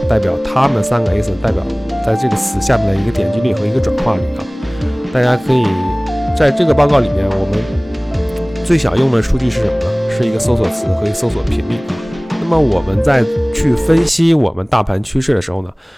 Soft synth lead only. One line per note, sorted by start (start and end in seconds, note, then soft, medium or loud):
0.00 0.60 C5 loud
0.59 0.67 E5 medium
0.66 1.29 D5 loud
1.90 2.13 F5 loud
2.12 2.72 G5 loud
2.73 2.87 E5 loud
3.15 3.58 D5 loud
3.56 4.40 C5 loud
5.26 5.35 G5 medium
5.48 6.10 A5 loud
6.08 6.51 F5 loud
6.50 6.93 E5 loud
6.92 7.74 D5 medium
9.55 10.38 C5 loud
10.37 10.66 D5 medium
10.65 11.28 E5 loud
12.96 13.14 C5 loud
13.14 13.58 A#4 loud
13.56 14.09 A4 loud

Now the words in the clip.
代表他们三个 ASIN 代表在这个词下面的一个点击率和一个转化率啊。大家可以在这个报告里面，我们最想用的数据是什么呢？是一个搜索词和一个搜索频率啊。那么我们在去分析我们大盘趋势的时候呢，